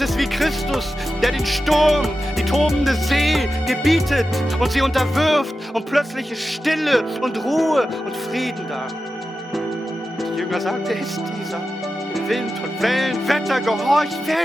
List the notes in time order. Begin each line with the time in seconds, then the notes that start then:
Already playing: G1 E3
0.08 E1 G3 D4 E4 D5 F#5, kick, closed hi-hat, shaker
0.26 closed hi-hat, shaker
0.41 G4, shaker
0.59 closed hi-hat, shaker
0.74 D5, kick, cross-stick, closed hi-hat, shaker
0.91 shaker
1.06 E4, closed hi-hat, shaker
1.23 G1, closed hi-hat, shaker
1.39 G4, kick, closed hi-hat, shaker
1.57 shaker
1.71 G3 E4 D5 F#5, closed hi-hat, shaker
1.89 closed hi-hat, shaker
2.04 E4, kick, cross-stick, closed hi-hat, shaker
2.22 shaker
2.36 D2 G3 E4 F#4 G4 D5, closed hi-hat, shaker
2.54 closed hi-hat, shaker
2.68 D3 A3 C4 D4 F#4 C5 F#5, kick, closed hi-hat, shaker
2.87 closed hi-hat, shaker
3.01 F#4, shaker
3.20 closed hi-hat, shaker
3.34 C5, kick, cross-stick, closed hi-hat, shaker
3.53 shaker
3.67 F#5, closed hi-hat, shaker
3.84 F#2, closed hi-hat, shaker
4.00 F#4, kick, closed hi-hat, shaker
4.18 shaker
4.31 A3 D4 F#4 C5, closed hi-hat, shaker
4.49 D2, closed hi-hat, shaker
4.65 D2 A4, kick, cross-stick, closed hi-hat, shaker
4.83 shaker
4.97 F#2 A3 D4 F#4 C5 C6, closed hi-hat, shaker
5.15 closed hi-hat, shaker
5.28 E3 A3 B3 E4 G4 B4 F#5 F#6, shaker
5.48 shaker
5.64 shaker
5.81 shaker
5.96 shaker
6.13 shaker
6.29 shaker
6.46 shaker
6.61 shaker
6.79 shaker
6.92 A3 E4 G4 B4, shaker
7.11 shaker
7.27 shaker
7.44 shaker
7.57 A3 E4 G4 B4, shaker
7.76 shaker
7.89 A3 E4 G4 B4, shaker
8.08 shaker
8.24 shaker
8.41 shaker
8.56 shaker
8.74 shaker
8.89 shaker
9.06 shaker
9.21 shaker
9.39 shaker
9.53 A3 E4 G4 B4, shaker
9.72 shaker
9.87 shaker
10.04 shaker
10.18 A3 E4 G4 B4, shaker
10.37 shaker
10.51 G3 D4 E4 G4 D5 F#5, shaker
10.70 shaker
10.85 D5, shaker
11.02 shaker
11.17 E4, shaker
11.35 shaker
11.50 G4, shaker
11.67 shaker
11.83 D5, shaker
12.00 shaker
12.14 G3 E4 D5 F#5, shaker
12.33 shaker
12.48 G4, shaker
12.65 shaker
12.80 G3 E4 F#4 D5, shaker
12.98 shaker
13.11 G3 E4 D5 F#5, shaker
13.31 shaker
13.46 G4, shaker
13.63 shaker
13.79 D5, shaker
13.96 shaker
14.11 E4, shaker
14.29 shaker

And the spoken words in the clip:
ist wie Christus, der den Sturm, die tobende See gebietet und sie unterwirft und plötzlich ist Stille und Ruhe und Frieden da. Die Jünger sagen, wer ist dieser? Dem Wind und Wellen, Wetter gehorcht. Wer